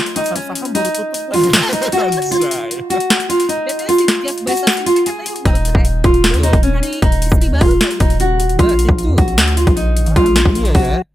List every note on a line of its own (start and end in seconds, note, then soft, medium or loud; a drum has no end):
0.00 0.13 F4 medium
0.06 closed hi-hat medium
0.16 0.32 D#4 medium
0.16 closed hi-hat medium
0.26 closed hi-hat medium
0.36 0.72 C#4 medium
0.36 closed hi-hat medium
0.55 closed hi-hat medium
0.65 closed hi-hat soft
0.75 1.30 D#4 loud
0.75 closed hi-hat medium
0.85 closed hi-hat medium
0.95 closed hi-hat medium
1.14 closed hi-hat medium
1.34 1.71 F4 medium
1.34 open hi-hat medium
1.44 closed hi-hat medium
1.53 snare loud
1.53 closed hi-hat medium
1.63 closed hi-hat medium
1.73 1.88 D#4 medium
1.73 closed hi-hat medium
1.83 closed hi-hat medium
1.92 2.30 F#4 medium
1.92 closed hi-hat medium
2.12 closed hi-hat medium
2.22 closed hi-hat soft
2.31 2.87 F4 loud
2.31 closed hi-hat medium
2.41 closed hi-hat medium
2.51 closed hi-hat medium
2.71 closed hi-hat medium
2.90 3.27 F#4 medium
2.90 closed hi-hat medium
3.00 closed hi-hat medium
3.10 snare loud
3.10 closed hi-hat medium
3.20 closed hi-hat medium
3.29 3.45 F4 medium
3.29 closed hi-hat medium
3.40 closed hi-hat medium
3.49 3.86 D#4 medium
3.49 closed hi-hat medium
3.69 closed hi-hat medium
3.79 closed hi-hat soft
3.89 4.44 F4 loud
3.89 closed hi-hat medium
3.98 closed hi-hat medium
4.08 snare medium
4.08 closed hi-hat medium
4.28 closed hi-hat medium
4.38 closed hi-hat soft
4.47 4.84 F#4 medium
4.47 open hi-hat medium
4.57 closed hi-hat medium
4.67 snare loud
4.67 closed hi-hat medium
4.77 closed hi-hat medium
4.86 5.02 F4 medium
4.86 closed hi-hat medium
4.96 closed hi-hat medium
5.06 5.43 G#4 medium
5.06 closed hi-hat medium
5.26 closed hi-hat medium
5.36 closed hi-hat soft
5.45 5.74 D#1 loud
5.45 6.01 D#4 loud
5.45 kick loud
5.45 closed hi-hat medium
5.55 closed hi-hat medium
5.65 closed hi-hat medium
5.75 6.03 D#1 loud
5.75 kick medium
5.85 closed hi-hat medium
6.04 6.35 D#1 loud
6.04 6.41 F4 medium
6.04 kick loud
6.04 closed hi-hat medium
6.14 closed hi-hat medium
6.24 snare loud
6.24 closed hi-hat medium
6.34 6.52 D#2 loud
6.34 closed hi-hat medium
6.43 6.59 D#4 medium
6.43 closed hi-hat medium
6.53 6.82 D#1 loud
6.53 kick medium
6.53 closed hi-hat medium
6.63 7.00 C#4 medium
6.63 closed hi-hat medium
6.83 closed hi-hat medium
6.93 closed hi-hat soft
7.02 7.31 D#1 loud
7.02 7.58 D#4 loud
7.02 kick loud
7.02 closed hi-hat medium
7.12 closed hi-hat medium
7.22 closed hi-hat medium
7.32 7.53 D#1 loud
7.32 kick medium
7.42 closed hi-hat medium
7.51 7.61 D#2 loud
7.61 7.80 D#1 loud
7.61 7.98 F4 medium
7.61 kick loud
7.61 open hi-hat medium
7.71 closed hi-hat medium
7.81 snare loud
7.81 closed hi-hat medium
7.91 closed hi-hat medium
8.00 8.57 D#1 loud
8.00 8.16 D#4 medium
8.00 kick loud
8.00 closed hi-hat medium
8.10 closed hi-hat medium
8.20 8.57 F#4 medium
8.20 closed hi-hat medium
8.40 closed hi-hat medium
8.49 closed hi-hat soft
8.59 8.87 A#1 loud
8.59 9.14 F4 loud
8.59 kick loud
8.59 closed hi-hat medium
8.69 closed hi-hat medium
8.79 closed hi-hat medium
8.89 9.10 A#1 loud
8.89 kick medium
8.98 closed hi-hat medium
9.08 9.18 F2 loud
9.18 9.39 A#1 loud
9.18 9.55 F#4 medium
9.18 kick loud
9.18 closed hi-hat medium
9.28 closed hi-hat medium
9.38 9.66 D2 medium
9.38 snare loud
9.38 closed hi-hat medium
9.48 closed hi-hat medium
9.57 9.73 F4 medium
9.57 closed hi-hat medium
9.67 10.08 A#1 loud
9.67 kick loud
9.67 closed hi-hat medium
9.76 10.13 D#4 medium
9.76 closed hi-hat medium
9.97 closed hi-hat medium
10.06 10.16 G#1 loud
10.06 closed hi-hat soft
10.16 10.44 A#1 loud
10.16 10.71 F4 loud
10.16 kick loud
10.16 closed hi-hat medium
10.26 closed hi-hat medium
10.36 snare medium
10.36 closed hi-hat medium
10.45 10.74 A#1 loud
10.45 kick medium
10.55 closed hi-hat medium
10.65 closed hi-hat soft
10.75 10.94 A#1 loud
10.75 11.02 F#4 medium
10.75 kick loud
10.75 open hi-hat medium
10.85 closed hi-hat medium